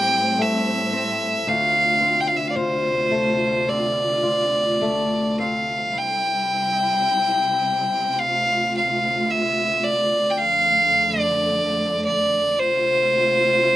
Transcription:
Already playing: A2 G3 C4 G4 G5
0.39 A3 E5
0.93 C4
1.44 D2 C3 F4
1.49 F5
2.01 C4
2.20 G5
2.27 F5
2.37 E5
2.47 D5 F5
2.55 F4 C5
3.11 A3
3.68 C4 D5
4.23 F4
4.82 A3
5.39 C4 F5
5.92 C3 G3 E4
5.97 G5
8.12 G5
8.19 D2 F4 F5
8.77 F5
9.30 E5
9.84 D5
10.30 G5
10.38 F2 D3 A3 F5
11.20 D5
12.04 D5
12.57 D2 C3 F4 C5

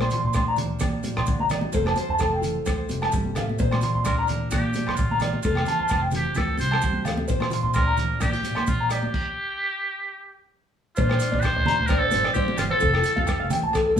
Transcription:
Already playing: A#2 F3 F4 C5
0.01 C6, cross-stick, high conga, low agogo
0.10 C6, closed hi-hat, low conga, maracas
0.15 F4
0.24 A#2 C6
0.33 D2 D4 C6, kick, cross-stick, low agogo, maracas
0.48 A#5
0.56 F3, closed hi-hat, low conga, maracas
0.79 A#2, muted nylon-string guitar stroke, kick, cross-stick, low conga, low agogo, maracas
1.03 F3, closed hi-hat, high conga, maracas
1.17 A#2 C6, cross-stick, low agogo
1.26 A#1 D3, kick, maracas
1.39 A#5, high conga
1.50 D#3 D5, cross-stick, closed hi-hat, low conga, low agogo, maracas
1.61 high conga
1.72 F1 F3 A4 C5, kick, maracas
1.85 A5, cross-stick, high conga, low agogo
1.96 C5, closed hi-hat, high conga, maracas
2.09 F2 A5
2.19 F1 A4 A5, kick, cross-stick, low agogo, maracas
2.34 G5
2.41 F4, closed hi-hat, low conga, maracas
2.66 D2 C5, kick, cross-stick, low conga, low agogo, maracas
2.89 F1 C3, closed hi-hat, high conga, maracas
3.02 A5, cross-stick, low agogo
3.11 G1 G3, kick, maracas
3.25 high conga
3.35 A1 A3 F5, cross-stick, closed hi-hat, low conga, low agogo, maracas
3.49 high conga
3.58 A#1 A#2 C5, kick, maracas
3.71 C6, cross-stick, high conga, low agogo
3.81 F4 C6, closed hi-hat, low conga, maracas
3.95 A#2 C6
4.04 D2 D4 A#4 C6, kick, cross-stick, low agogo, maracas
4.19 A#5
4.27 F3, closed hi-hat, low conga, maracas
4.51 A#2 F4 G4, kick, cross-stick, low conga, low agogo, maracas
4.73 F3, closed hi-hat, high conga, maracas
4.87 A#2 C6, cross-stick, low agogo
4.96 A#1 D3 F4, kick, maracas
5.11 A#5, high conga
5.20 D#3 D5, cross-stick, closed hi-hat, low conga, low agogo, maracas
5.33 high conga
5.42 F1 F3 F4 A4, kick, maracas
5.55 G5, cross-stick, high conga, low agogo
5.66 A5, closed hi-hat, low conga, maracas
5.79 F2 A5
5.88 F1 A5, kick, cross-stick, low agogo, maracas
6.02 G5
6.11 F4, closed hi-hat, low conga, maracas
6.16 G4
6.35 D2 F4 A4, kick, cross-stick, low conga, low agogo, maracas
6.58 C2 C3 C5, closed hi-hat, high conga, maracas
6.71 A5, cross-stick, low agogo
6.82 F1 G3, kick, maracas
6.93 D2, high conga
7.05 D2 A3 F5, cross-stick, closed hi-hat, low conga, low agogo, maracas
7.17 high conga
7.28 A#1 A#2 C5, kick, maracas
7.40 C6, cross-stick, high conga, low agogo
7.50 F4 C6, closed hi-hat, low conga, maracas
7.63 A#2 C6
7.74 D2 D4 A#4 C6, kick, cross-stick, low agogo, maracas
7.87 A#5
7.97 F3, closed hi-hat, low conga, maracas
8.20 A#2 D4 G4, kick, cross-stick, low conga, low agogo, maracas
8.33 F4
8.43 F3, closed hi-hat, high conga, maracas
8.55 A#2 C6, cross-stick, low agogo
8.67 A#1 F4, kick, maracas
8.80 A#5
8.89 D4 G4 D5, cross-stick, closed hi-hat, low agogo, maracas
9.03 high conga
9.14 kick, crash
10.96 A#1 A#2 D4 F4 C5, kick, maracas
11.09 C5, cross-stick, low agogo
11.19 D4, closed hi-hat, maracas
11.32 A#1 D5, kick, high conga
11.41 F3 C5, kick, low agogo, maracas
11.45 cross-stick
11.56 D2, muted clean electric guitar stroke
11.66 A#5, closed hi-hat, high conga, low conga
11.79 D2
11.86 D4 A#4 C5, low agogo, maracas
11.90 kick, cross-stick
11.99 A4 C5
12.11 G1 F3 C5, closed hi-hat, high conga, maracas
12.24 D5, cross-stick, low agogo
12.33 G2 F4 G4 C5, kick, maracas
12.48 high conga
12.58 G1 F4, cross-stick, closed hi-hat, low conga, low agogo, maracas
12.71 A4 C5
12.80 F1 F3 F4 A4, kick, maracas
12.93 A4, cross-stick, low agogo
13.02 F4, closed hi-hat, maracas
13.16 F2 F5, kick, high conga
13.25 F4, kick, cross-stick, low agogo, maracas
13.40 F1 F5
13.50 G5, closed hi-hat, high conga, low conga, maracas
13.62 D2 A5
13.73 A4, kick, cross-stick, low agogo, maracas
13.86 A4
13.96 F1 C3 A4

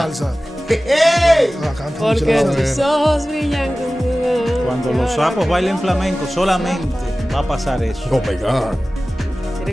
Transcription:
Already playing: D#3 A#3 F#4 C#5 F5, riser
0.00 F#3 D#4 A#4 F5
0.10 C#5, closed hi-hat, cabasa
0.22 C#4, kick, closed hi-hat, cabasa
0.33 closed hi-hat, cabasa
0.45 F#3 D#4 A#4 C#5 D#5, snare, closed hi-hat, open hi-hat
0.58 C#4, snare, closed hi-hat, cabasa
0.69 C#4, kick, snare, clap, closed hi-hat, cabasa
0.81 F#3 D#4 F#4 A#4 C#5, snare, closed hi-hat, cabasa
0.93 F#4, closed hi-hat, open hi-hat
1.05 C#4, closed hi-hat, cabasa
1.16 F#3 D#4 A#4 C#5, kick, closed hi-hat, cabasa
1.28 closed hi-hat, cabasa
1.40 C#4, open hi-hat
1.52 F#3 D#4 A#4 C#5 D#5, snare, closed hi-hat, cabasa
1.63 C#4, kick, snare, clap, closed hi-hat, cabasa
1.75 snare, closed hi-hat, cabasa
1.86 F#3 D#4 A#4 D#5 F5, snare, closed hi-hat, open hi-hat
1.99 C#4, snare, closed hi-hat, cabasa
2.11 C#4, kick, closed hi-hat, cabasa
2.23 F#4, closed hi-hat, cabasa
2.34 F#3 D#4 F#4 A#4 C#5, closed hi-hat, open hi-hat
2.46 C#4, snare, closed hi-hat, cabasa
2.58 A#4, kick, snare, clap, closed hi-hat, cabasa
2.70 F#3 D#4 A#4 C#5, cabasa
2.81 C#4, closed hi-hat, open hi-hat
2.94 C#5, closed hi-hat, cabasa
3.05 F3 G#3 C#4 F4 G#4 A#4 C#5 F5, kick, closed hi-hat, cabasa
3.17 closed hi-hat, cabasa
3.29 F5, closed hi-hat, open hi-hat
3.41 G#3 C#4 F4 A#4 D#5, kick, clap, closed hi-hat, cabasa
3.52 C#4 F5, kick, snare, clap, closed hi-hat, cabasa
3.64 G#4, closed hi-hat, cabasa
3.76 G#3 F4 G#4 A#4 F5, closed hi-hat, open hi-hat
3.88 C#4, closed hi-hat, cabasa
4.00 G#3 C#4 F4 A#4 C#5 F5, kick, closed hi-hat, cabasa
4.12 closed hi-hat, cabasa
4.23 F5, closed hi-hat, open hi-hat
4.35 G#3 C#4 F4 A#4 D#5, closed hi-hat, cabasa
4.46 C#4 F5, kick, snare, clap, closed hi-hat, cabasa
4.59 G#4, cabasa
4.71 G#3 F4 G#4 A#4 F5, closed hi-hat, open hi-hat
4.83 C#4, closed hi-hat, cabasa
4.94 F#3 G#3 B3 C#4 A#4 C#5 F5, kick, closed hi-hat, cabasa
5.06 closed hi-hat, cabasa
5.17 F5, open hi-hat
5.30 G#3 C#4 F4 A#4 D#5, snare, closed hi-hat, cabasa
5.41 G#3 C#4 F4 A#4 C#5 F5, kick, snare, clap, closed hi-hat, cabasa
5.53 snare, closed hi-hat, cabasa
5.65 F5, snare, closed hi-hat, open hi-hat
5.77 G#3 C#4 F4 A#4 D#5, snare, closed hi-hat, cabasa
5.89 G#3 C#4 C#5 F5, kick, snare, closed hi-hat, reverse cymbal, cabasa
6.01 snare, closed hi-hat, cabasa
6.12 G#3 C#4 F4 A#4 C#5 F5, snare, open hi-hat
6.24 snare, closed hi-hat, cabasa
6.36 G#3 F4 A#4 C#5
6.60 G#3 F4 A#4 C#5, snare
6.72 snare
6.83 D#1 C#3 F#3 A#3 C#4 D#4 A#4 C#5 D#5, kick, closed hi-hat, crash, impact, cabasa
6.94 F#4 F#5, closed hi-hat, cabasa
7.07 F#4 F#5, closed hi-hat, open hi-hat
7.19 F#3 C#4 D#4 A#4 C#5 D#5, kick, clap, closed hi-hat, cabasa
7.31 A#4 F5 A#5, kick, snare, clap, closed hi-hat, cabasa
7.43 cabasa
7.54 F#3 C#4 D#4 A#4 C#5 F5, closed hi-hat, open hi-hat
7.66 C#5 C#6, closed hi-hat, cabasa
7.78 C#4 C#5, kick, closed hi-hat, cabasa
7.90 cross-stick, cabasa
8.01 D#5 D#6, closed hi-hat, open hi-hat
8.13 F#3 C#4 D#4 A#4 C#5 F5, closed hi-hat, cabasa
8.25 F#3 C#4 D#4 C#5, kick, snare, clap, closed hi-hat, cabasa
8.37 F#4 F#5, cabasa
8.48 F#4 F#5, closed hi-hat, open hi-hat
8.61 C#4 C#5, cross-stick, closed hi-hat, cabasa
8.72 D#1 F#3 D#4 A#4 C#5 A#5, kick, closed hi-hat, cabasa
8.84 cabasa
8.96 C#4 C#5, open hi-hat
9.08 F#3 D#4 A#4 C#5 D#5 C#6, kick, snare, closed hi-hat, cabasa
9.20 C#4 C#5, kick, snare, clap, closed hi-hat, cabasa
9.32 snare, cabasa
9.43 F#3 D#4 A#4 D#5 F5 D#6, snare, closed hi-hat, open hi-hat
9.55 C#4 C#5, closed hi-hat, cabasa
9.66 C#4 C#5, kick, closed hi-hat, cabasa

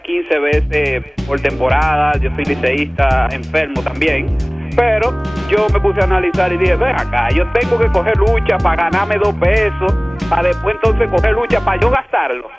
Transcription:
0.53 C2, kick, closed hi-hat
0.73 closed hi-hat
0.86 closed hi-hat
1.06 muted fretless electric bass stroke
1.17 A#1, snare, closed hi-hat
1.38 closed hi-hat
1.48 A#3 C4 D4 D#4 G4, snare, closed hi-hat
1.70 kick
1.82 D2, closed hi-hat
2.14 D#2, kick, closed hi-hat
2.45 E2 A#3 C4 D4 D#4 F4, snare, closed hi-hat
2.67 closed hi-hat
2.78 closed hi-hat
2.99 muted fretless electric bass stroke, kick
3.11 D#2, kick, closed hi-hat
3.31 closed hi-hat
3.43 closed hi-hat
3.64 muted fretless electric bass stroke
3.75 C#2, snare, closed hi-hat
3.95 closed hi-hat
4.07 C2 A#3 C#4 D#4 F4 G4, closed hi-hat
4.28 kick
4.40 D#2, closed hi-hat
4.72 C#2, closed hi-hat
5.03 C#2 A#3 C#4 D#4 F4, closed hi-hat
5.07 G4
5.25 snare, closed hi-hat
5.36 snare, closed hi-hat
5.57 muted fretless electric bass stroke, snare
5.69 C2 G4, kick, closed hi-hat
6.01 kick, closed hi-hat
6.22 muted fretless electric bass stroke
6.34 D2 F4, snare, closed hi-hat
6.65 C2 A#3 C4 D4 D#4 G4, kick, snare, closed hi-hat
6.98 G1 D#4, closed hi-hat
7.30 kick, closed hi-hat
7.61 E2 D4, snare, closed hi-hat
7.83 kick
7.94 closed hi-hat
8.15 muted fretless electric bass stroke, kick
8.22 F#4
8.26 D#2 G4, kick, closed hi-hat
8.58 F3 A#3 C#4 D#4 G4, kick, closed hi-hat
8.79 muted fretless electric bass stroke
8.91 F2 F4, snare, closed hi-hat
9.23 D#2, closed hi-hat
9.45 kick
9.55 C#2 D#4, closed hi-hat
9.87 C2 F3 A#3 C#4 D#4 A#4, kick, closed hi-hat
10.16 F4, closed hi-hat
10.21 A1 D#4, snare
10.41 snare
10.52 closed hi-hat
10.73 muted fretless electric bass stroke
10.84 G#1 G#3 A#3 C4 D#4 G4, kick, closed hi-hat
11.18 kick, closed hi-hat
11.38 muted fretless electric bass stroke
11.50 G1 F4, snare, closed hi-hat
11.80 A#1 G#3 A#3 C4 D#4 A#4, kick, snare, closed hi-hat

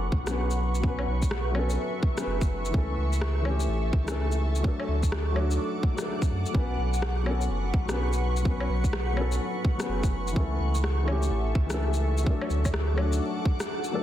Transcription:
Already playing: F#1 F#3 B3 C#4 A4 B4 F#5 C#6
0.12 B1, kick
0.23 F#3 B3, cross-stick, shaker
0.29 C#4 B4
0.51 shaker
0.75 shaker
0.79 F#3 B3 E5
0.84 C#4 B4, kick
0.99 low woodblock
1.07 B1
1.22 kick, shaker
1.31 cross-stick
1.51 F#3 B3, low woodblock
1.56 C#4 A4
1.70 shaker
2.03 kick
2.13 F#3 B3
2.18 C#4 B4, cross-stick, shaker
2.26 F#1
2.41 kick, shaker
2.65 shaker
2.70 C#2 E3 A3
2.74 C#4 A4, kick
2.78 A4
2.98 C#2
3.13 shaker
3.21 cross-stick
3.41 E3 A3, low woodblock
3.47 C#4 G4
3.60 shaker
3.69 A1
3.93 C#2, kick
4.04 E3 A3
4.08 C#4 A4, cross-stick, shaker
4.32 shaker
4.55 shaker
4.60 F#3 A3
4.64 D4 A4 F#5 D6, kick
4.80 low woodblock
4.88 D2
5.03 kick, shaker
5.12 cross-stick
5.32 F#3 A3
5.36 D4 F#4, low woodblock
5.51 shaker
5.83 kick
5.94 F#3 A3
5.98 D4 A4, cross-stick, shaker
6.22 kick, shaker
6.31 F#2
6.46 shaker
6.51 B1 F#3 B3 B4 C#6, kick
6.56 C#4 B4
6.78 B1
6.94 shaker
7.02 cross-stick
7.22 F#3 B3, low woodblock
7.28 C#4 A4
7.41 shaker
7.50 F#1
7.74 B1, kick
7.85 F#3 B3, cross-stick, shaker
7.91 C#4 B4
8.13 shaker
8.37 shaker
8.42 F#3 B3, kick
8.47 C#4 B4
8.60 low woodblock
8.69 B1
8.84 kick, shaker
8.93 cross-stick
9.13 F#3 B3, low woodblock
9.18 C#4 A4
9.32 shaker
9.65 kick
9.75 F#3 B3
9.80 C#4 B4, cross-stick, shaker
9.88 F#1
10.03 kick, shaker
10.28 shaker
10.32 E3 A3
10.36 C#2 C#4 A4 E5, kick
10.40 A4
10.60 C#2
10.75 shaker
10.84 cross-stick
11.03 E3 A3
11.08 C#4 G4, low woodblock
11.23 shaker
11.31 A1
11.55 C#2, kick
11.66 E3 A3, cross-stick, shaker
11.71 C#4 A4
11.94 shaker
12.18 shaker
12.22 F#3 A3 A4 F#5 D6
12.26 D4 A4, kick
12.41 low woodblock
12.50 D2, shaker
12.65 kick, low woodblock, shaker
12.74 cross-stick
12.94 F#3 A3, low woodblock
12.99 D4 F#4
13.13 shaker
13.45 kick
13.60 cross-stick, shaker
13.84 shaker
13.91 F#3 A3 D4 A4

